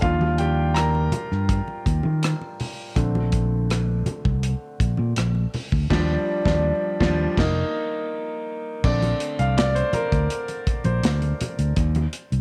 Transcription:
0.01 1.09 D#2 loud
0.01 0.51 F3 soft
0.01 0.51 G3 soft
0.01 0.52 D4 medium
0.01 0.37 F4 medium
0.01 0.40 F5 medium
0.01 kick loud
0.01 closed hi-hat medium
0.01 muted conga soft
0.21 muted conga soft
0.21 high conga medium
0.38 0.74 G4 medium
0.38 0.76 G5 medium
0.38 closed hi-hat medium
0.74 1.46 A#4 medium
0.74 1.45 A#5 medium
0.74 cross-stick loud
0.74 closed hi-hat medium
0.95 muted conga soft
1.12 muted fingered electric bass stroke soft
1.12 closed hi-hat medium
1.12 high conga medium
1.12 low conga medium
1.32 1.60 G2 medium
1.32 cross-stick soft
1.49 kick medium
1.49 closed hi-hat medium
1.49 muted conga soft
1.68 muted conga soft
1.86 2.00 D#2 medium
1.86 kick medium
1.86 closed hi-hat medium
2.03 2.33 D#3 loud
2.03 high conga medium
2.23 cross-stick loud
2.23 closed hi-hat medium
2.23 muted conga soft
2.41 muted conga soft
2.60 open hi-hat medium
2.60 low conga medium
2.95 4.02 A#1 loud
2.95 5.86 D3 medium
2.95 5.86 A3 soft
2.95 5.86 C4 soft
2.95 kick medium
2.95 closed hi-hat medium
2.95 muted conga soft
3.15 muted conga soft
3.15 high conga medium
3.32 kick medium
3.32 closed hi-hat medium
3.70 cross-stick loud
3.70 closed hi-hat medium
4.06 muted fingered electric bass stroke soft
4.06 closed hi-hat medium
4.06 high conga medium
4.06 low conga medium
4.25 4.53 C2 medium
4.25 kick medium
4.43 closed hi-hat medium
4.80 4.94 A#1 medium
4.80 kick medium
4.80 closed hi-hat medium
4.97 5.13 A#2 medium
4.97 high conga medium
5.16 5.45 A#1 medium
5.16 cross-stick loud
5.16 closed hi-hat medium
5.35 muted conga soft
5.54 open hi-hat medium
5.54 low conga medium
5.72 5.86 D2 medium
5.72 kick medium
5.90 6.15 D#2 medium
5.90 6.15 F3 medium
5.90 6.15 G3 medium
5.90 6.16 D4 medium
5.90 kick loud
5.90 snare medium
5.90 crash medium
6.45 6.70 D#2 medium
6.45 6.70 F3 medium
6.45 6.70 G3 medium
6.45 6.71 D4 medium
6.45 kick medium
6.45 snare medium
7.00 7.26 D#2 medium
7.00 7.25 F3 loud
7.00 7.26 G3 medium
7.00 7.26 D4 medium
7.00 kick medium
7.00 snare loud
7.37 7.62 F1 medium
7.37 7.63 A#3 medium
7.37 7.63 D#4 medium
7.37 kick medium
7.37 snare loud
7.37 crash medium
8.84 9.12 A#1 medium
8.84 9.90 D3 soft
8.84 9.90 A3 soft
8.84 9.91 C4 medium
8.84 9.41 D5 medium
8.84 kick loud
8.84 crash medium
8.84 muted conga soft
9.02 closed hi-hat soft
9.02 high conga medium
9.20 closed hi-hat medium
9.39 9.81 C2 medium
9.39 9.58 F5 medium
9.39 closed hi-hat soft
9.58 9.76 D5 medium
9.58 snare loud
9.58 closed hi-hat medium
9.58 muted conga soft
9.75 9.94 C5 medium
9.75 closed hi-hat medium
9.93 10.82 A#4 medium
9.93 muted fingered electric bass stroke soft
9.93 closed hi-hat medium
9.93 high conga medium
9.93 low conga medium
10.12 10.26 D2 medium
10.12 kick medium
10.12 closed hi-hat medium
10.30 closed hi-hat medium
10.48 closed hi-hat soft
10.48 muted conga soft
10.67 muted fingered electric bass stroke soft
10.67 kick medium
10.67 closed hi-hat medium
10.84 10.99 A#1 medium
10.84 12.40 C5 medium
10.84 closed hi-hat soft
10.84 high conga medium
11.03 11.32 D2 medium
11.03 snare loud
11.03 closed hi-hat loud
11.03 muted conga soft
11.22 closed hi-hat soft
11.22 muted conga soft
11.41 closed hi-hat medium
11.41 high conga soft
11.41 low conga medium
11.59 11.73 D2 medium
11.59 closed hi-hat medium
11.76 12.05 D#2 medium
11.76 kick loud
11.76 closed hi-hat medium
11.95 closed hi-hat soft
11.95 muted conga soft
11.95 high conga medium
12.13 closed hi-hat medium
12.32 12.40 C2 medium
12.32 closed hi-hat soft

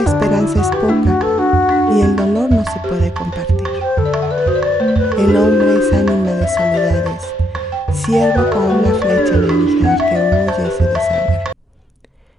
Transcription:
0.00 0.23 G5 medium
0.06 0.40 D3 medium
0.06 0.41 D4 medium
0.06 calabash thump medium
0.06 calabash click soft
0.22 0.56 F#4 medium
0.22 calabash click medium
0.40 0.56 E4 medium
0.40 0.89 E4 medium
0.56 0.75 F#4 medium
0.56 0.89 F#4 medium
0.56 calabash thump medium
0.64 calabash click soft
0.72 0.91 G4 medium
0.72 1.21 B4 medium
0.72 calabash click medium
0.80 calabash click soft
0.88 1.21 A3 medium
0.88 1.36 D4 medium
0.88 1.05 E4 medium
0.88 calabash click soft
0.97 calabash click soft
1.05 1.24 F#4 medium
1.05 calabash thump medium
1.21 1.40 A4 loud
1.21 1.70 B4 medium
1.21 calabash click medium
1.38 1.69 D4 medium
1.38 2.19 F#4 loud
1.53 calabash thump medium
1.69 2.02 D4 medium
1.69 calabash click medium
1.87 2.19 A4 medium
2.02 2.35 C4 medium
2.02 calabash thump medium
2.02 calabash click soft
2.18 2.50 E5 medium
2.18 calabash click medium
2.35 2.84 D5 medium
2.51 2.84 E5 medium
2.51 calabash thump medium
2.60 calabash click soft
2.67 3.15 A5 medium
2.67 calabash click medium
2.76 calabash click soft
2.84 3.16 G4 medium
2.84 3.31 C5 medium
2.84 calabash click soft
2.92 calabash click soft
3.00 calabash thump medium
3.16 3.65 A5 medium
3.16 calabash click medium
3.33 3.64 C5 medium
3.49 3.79 G4 medium
3.49 calabash thump medium
3.65 3.97 C5 medium
3.65 calabash click medium
3.81 4.00 C5 medium
3.81 4.14 G5 medium
3.97 4.30 D3 medium
3.97 4.33 A4 medium
3.97 calabash thump medium
4.05 4.20 D5 medium
4.13 4.28 E5 medium
4.13 calabash click medium
4.22 4.37 F#5 medium
4.31 4.49 B4 medium
4.31 4.45 D5 medium
4.37 4.53 B4 medium
4.37 calabash click soft
4.46 4.79 F#4 medium
4.46 4.62 C5 medium
4.46 4.63 C5 medium
4.46 calabash thump medium
4.55 4.70 D5 medium
4.63 4.78 C5 medium
4.63 4.82 D5 medium
4.63 calabash click medium
4.71 4.86 B4 medium
4.71 calabash click soft
4.80 5.12 A3 medium
4.80 4.94 C5 medium
4.80 4.96 C5 medium
4.80 calabash click soft
4.88 5.03 D5 medium
4.88 calabash click soft
4.96 5.11 B4 medium
4.96 5.10 C5 medium
4.96 calabash thump medium
4.96 calabash click soft
5.04 5.19 B4 medium
5.04 calabash click soft
5.12 5.27 A4 medium
5.12 5.33 A4 medium
5.12 calabash click medium
5.20 5.35 F#4 medium
5.27 5.59 D4 medium
5.27 5.43 G4 medium
5.27 6.10 C5 loud
5.27 calabash thump soft
5.36 5.51 A4 medium
5.43 5.59 F#4 medium
5.43 calabash thump soft
5.52 5.67 E4 medium
5.60 5.93 D4 medium
5.60 5.75 F#4 medium
5.60 calabash click soft
5.68 5.83 G4 medium
5.76 5.91 F#4 medium
5.76 calabash click soft
5.84 5.99 E4 medium
5.92 6.25 C4 medium
5.92 calabash thump medium
5.92 calabash click soft
6.08 6.40 E5 medium
6.08 calabash click medium
6.25 6.46 C5 medium
6.25 6.74 D5 medium
6.41 6.74 E5 medium
6.41 6.79 E5 medium
6.41 calabash thump medium
6.49 calabash click soft
6.57 7.06 A5 medium
6.57 calabash click medium
6.66 calabash click soft
6.74 7.06 G4 medium
6.74 7.22 C5 medium
6.74 6.91 D5 medium
6.74 calabash click soft
6.82 calabash click soft
6.90 7.06 C5 medium
6.90 calabash thump medium
7.06 7.55 A5 medium
7.06 calabash click medium
7.23 7.54 C5 medium
7.39 calabash thump medium
7.55 7.88 C5 medium
7.55 calabash click medium
7.72 8.04 G5 medium
7.88 8.21 D3 medium
7.88 calabash thump medium
7.88 calabash click soft
8.04 calabash click medium
8.12 8.27 G5 medium
8.20 8.37 D5 loud
8.20 8.36 A5 medium
8.30 8.44 G5 medium
8.35 8.70 F#4 medium
8.35 8.53 B4 loud
8.35 8.52 F#5 medium
8.35 calabash thump medium
8.44 8.61 E5 medium
8.44 calabash click soft
8.52 8.69 A4 medium
8.52 8.68 D5 medium
8.52 calabash click medium
8.61 8.77 C5 medium
8.61 calabash click soft
8.68 9.02 A3 medium
8.68 8.83 F#4 medium
8.68 8.84 B4 medium
8.68 calabash click soft
8.78 8.93 A4 medium
8.78 calabash click soft
8.84 9.00 A4 medium
8.84 9.00 B4 medium
8.84 calabash thump medium
8.94 9.09 C5 medium
9.00 9.17 B4 medium
9.00 9.46 D5 loud
9.00 calabash click medium
9.10 9.25 A4 medium
9.17 9.49 D4 medium
9.17 9.33 G4 medium
9.26 9.41 F#4 medium
9.34 9.49 A4 medium
9.34 calabash thump medium
9.42 9.58 G4 medium
9.49 9.66 D4 medium
9.49 9.66 F#4 medium
9.49 calabash click medium
9.59 9.74 E4 medium
9.67 9.82 D4 medium
9.76 9.91 E4 medium
9.82 10.16 C4 medium
9.82 9.99 F#5 medium
9.82 calabash thump medium
9.82 calabash click soft
10.00 10.17 E5 loud
10.00 10.31 E5 medium
10.00 calabash click medium
10.15 10.49 D5 medium
10.15 10.65 D5 medium
10.32 10.65 E5 medium
10.32 calabash thump medium
10.40 calabash click soft
10.47 10.66 C5 medium
10.47 10.96 A5 medium
10.47 calabash click medium
10.56 calabash click soft
10.64 10.97 G4 medium
10.64 10.79 B4 medium
10.64 11.12 C5 medium
10.64 calabash click soft
10.72 calabash click soft
10.79 10.97 C5 medium
10.79 calabash thump medium
10.95 11.45 E5 loud
10.95 11.46 A5 medium
10.95 calabash click medium
11.13 11.45 C5 medium
11.28 calabash thump medium
11.46 11.53 C5 medium
11.46 calabash click medium

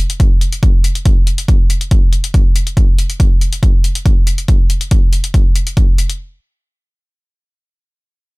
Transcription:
0.10 closed hi-hat medium
0.20 kick loud
0.20 closed hi-hat medium
0.41 closed hi-hat medium
0.53 closed hi-hat medium
0.63 kick loud
0.63 closed hi-hat medium
0.84 closed hi-hat medium
0.95 closed hi-hat medium
1.06 kick loud
1.06 closed hi-hat medium
1.27 closed hi-hat medium
1.38 closed hi-hat medium
1.48 kick loud
1.48 closed hi-hat medium
1.70 closed hi-hat medium
1.81 closed hi-hat medium
1.91 kick loud
1.91 closed hi-hat medium
2.13 closed hi-hat medium
2.24 closed hi-hat medium
2.34 kick loud
2.34 closed hi-hat medium
2.56 closed hi-hat medium
2.67 closed hi-hat medium
2.77 kick loud
2.77 closed hi-hat medium
2.99 closed hi-hat medium
3.10 closed hi-hat medium
3.20 kick loud
3.20 closed hi-hat medium
3.41 closed hi-hat medium
3.53 closed hi-hat medium
3.63 kick loud
3.63 closed hi-hat medium
3.84 closed hi-hat medium
3.95 closed hi-hat medium
4.06 kick loud
4.06 closed hi-hat medium
4.27 closed hi-hat medium
4.38 closed hi-hat medium
4.48 kick loud
4.48 closed hi-hat medium
4.70 closed hi-hat medium
4.81 closed hi-hat medium
4.91 kick loud
4.91 closed hi-hat medium
5.13 closed hi-hat medium
5.24 closed hi-hat medium
5.34 kick loud
5.34 closed hi-hat medium
5.56 closed hi-hat medium
5.67 closed hi-hat medium
5.77 kick loud
5.77 closed hi-hat medium
5.98 closed hi-hat medium
6.10 closed hi-hat medium

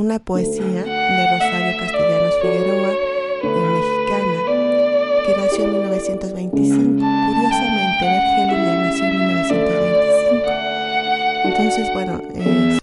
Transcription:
0.35 3.39 D2 soft
0.88 1.42 F#5 soft
1.40 3.02 A3 soft
1.40 1.95 E5 soft
1.93 2.42 D5 soft
2.41 3.39 F#4 soft
2.41 3.39 A4 soft
2.41 3.42 C#5 soft
3.43 6.48 D2 soft
3.43 4.49 B4 soft
4.46 6.12 B3 soft
4.46 6.02 D5 soft
5.52 6.49 E4 soft
5.52 6.50 G4 soft
6.53 9.46 C#2 soft
7.02 7.52 A5 soft
7.51 9.10 A3 soft
7.51 8.04 G5 medium
8.03 8.52 F#5 soft
8.51 9.45 E4 soft
8.51 9.45 G4 soft
8.51 9.51 E5 soft
9.50 12.41 D2 soft
9.50 10.47 D5 medium
10.46 12.04 A3 soft
10.46 11.92 F#5 medium
11.44 12.41 D4 soft
11.44 12.41 F#4 soft
12.43 12.79 E2 soft
12.43 12.79 E5 medium

